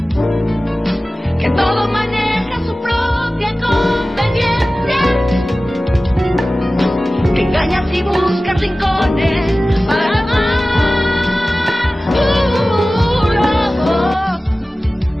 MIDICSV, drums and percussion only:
0, 0, Header, 1, 2, 480
1, 0, Start_track
1, 0, Tempo, 882353
1, 101, Time_signature, 4, 2, 24, 8
1, 7693, End_track
2, 0, Start_track
2, 0, Title_t, "Drums"
2, 2023, Note_on_c, 9, 49, 79
2, 2026, Note_on_c, 9, 36, 109
2, 2030, Note_on_c, 9, 42, 64
2, 2078, Note_off_c, 9, 49, 0
2, 2080, Note_off_c, 9, 36, 0
2, 2084, Note_off_c, 9, 42, 0
2, 2270, Note_on_c, 9, 42, 57
2, 2325, Note_off_c, 9, 42, 0
2, 2402, Note_on_c, 9, 42, 52
2, 2457, Note_off_c, 9, 42, 0
2, 2504, Note_on_c, 9, 42, 85
2, 2514, Note_on_c, 9, 37, 98
2, 2558, Note_off_c, 9, 42, 0
2, 2568, Note_off_c, 9, 37, 0
2, 2745, Note_on_c, 9, 42, 63
2, 2800, Note_off_c, 9, 42, 0
2, 2876, Note_on_c, 9, 42, 44
2, 2930, Note_off_c, 9, 42, 0
2, 2985, Note_on_c, 9, 42, 82
2, 3039, Note_off_c, 9, 42, 0
2, 3128, Note_on_c, 9, 42, 33
2, 3182, Note_off_c, 9, 42, 0
2, 3230, Note_on_c, 9, 36, 81
2, 3238, Note_on_c, 9, 42, 66
2, 3285, Note_off_c, 9, 36, 0
2, 3292, Note_off_c, 9, 42, 0
2, 3355, Note_on_c, 9, 36, 88
2, 3368, Note_on_c, 9, 42, 41
2, 3409, Note_off_c, 9, 36, 0
2, 3422, Note_off_c, 9, 42, 0
2, 3471, Note_on_c, 9, 42, 69
2, 3475, Note_on_c, 9, 37, 110
2, 3526, Note_off_c, 9, 42, 0
2, 3529, Note_off_c, 9, 37, 0
2, 3701, Note_on_c, 9, 42, 54
2, 3756, Note_off_c, 9, 42, 0
2, 3840, Note_on_c, 9, 42, 40
2, 3894, Note_off_c, 9, 42, 0
2, 3943, Note_on_c, 9, 36, 114
2, 3948, Note_on_c, 9, 42, 70
2, 3997, Note_off_c, 9, 36, 0
2, 4002, Note_off_c, 9, 42, 0
2, 4190, Note_on_c, 9, 42, 58
2, 4245, Note_off_c, 9, 42, 0
2, 4323, Note_on_c, 9, 42, 50
2, 4377, Note_off_c, 9, 42, 0
2, 4424, Note_on_c, 9, 42, 77
2, 4434, Note_on_c, 9, 37, 97
2, 4478, Note_off_c, 9, 42, 0
2, 4488, Note_off_c, 9, 37, 0
2, 4658, Note_on_c, 9, 36, 78
2, 4669, Note_on_c, 9, 42, 60
2, 4713, Note_off_c, 9, 36, 0
2, 4723, Note_off_c, 9, 42, 0
2, 4799, Note_on_c, 9, 42, 42
2, 4854, Note_off_c, 9, 42, 0
2, 4907, Note_on_c, 9, 42, 76
2, 4962, Note_off_c, 9, 42, 0
2, 5031, Note_on_c, 9, 36, 86
2, 5048, Note_on_c, 9, 42, 37
2, 5085, Note_off_c, 9, 36, 0
2, 5102, Note_off_c, 9, 42, 0
2, 5160, Note_on_c, 9, 42, 62
2, 5215, Note_off_c, 9, 42, 0
2, 5274, Note_on_c, 9, 36, 91
2, 5287, Note_on_c, 9, 42, 42
2, 5329, Note_off_c, 9, 36, 0
2, 5341, Note_off_c, 9, 42, 0
2, 5389, Note_on_c, 9, 42, 67
2, 5392, Note_on_c, 9, 37, 112
2, 5443, Note_off_c, 9, 42, 0
2, 5447, Note_off_c, 9, 37, 0
2, 5516, Note_on_c, 9, 36, 93
2, 5571, Note_off_c, 9, 36, 0
2, 5620, Note_on_c, 9, 36, 85
2, 5623, Note_on_c, 9, 42, 53
2, 5674, Note_off_c, 9, 36, 0
2, 5677, Note_off_c, 9, 42, 0
2, 5760, Note_on_c, 9, 42, 45
2, 5814, Note_off_c, 9, 42, 0
2, 5864, Note_on_c, 9, 36, 118
2, 5869, Note_on_c, 9, 42, 64
2, 5918, Note_off_c, 9, 36, 0
2, 5923, Note_off_c, 9, 42, 0
2, 6112, Note_on_c, 9, 42, 59
2, 6167, Note_off_c, 9, 42, 0
2, 6243, Note_on_c, 9, 42, 49
2, 6298, Note_off_c, 9, 42, 0
2, 6345, Note_on_c, 9, 42, 82
2, 6355, Note_on_c, 9, 37, 101
2, 6399, Note_off_c, 9, 42, 0
2, 6409, Note_off_c, 9, 37, 0
2, 6589, Note_on_c, 9, 42, 57
2, 6643, Note_off_c, 9, 42, 0
2, 6719, Note_on_c, 9, 42, 44
2, 6774, Note_off_c, 9, 42, 0
2, 6830, Note_on_c, 9, 42, 78
2, 6884, Note_off_c, 9, 42, 0
2, 6972, Note_on_c, 9, 42, 34
2, 7026, Note_off_c, 9, 42, 0
2, 7072, Note_on_c, 9, 36, 81
2, 7082, Note_on_c, 9, 42, 62
2, 7126, Note_off_c, 9, 36, 0
2, 7137, Note_off_c, 9, 42, 0
2, 7196, Note_on_c, 9, 36, 90
2, 7210, Note_on_c, 9, 42, 41
2, 7250, Note_off_c, 9, 36, 0
2, 7264, Note_off_c, 9, 42, 0
2, 7309, Note_on_c, 9, 42, 73
2, 7312, Note_on_c, 9, 37, 102
2, 7364, Note_off_c, 9, 42, 0
2, 7367, Note_off_c, 9, 37, 0
2, 7542, Note_on_c, 9, 42, 52
2, 7596, Note_off_c, 9, 42, 0
2, 7693, End_track
0, 0, End_of_file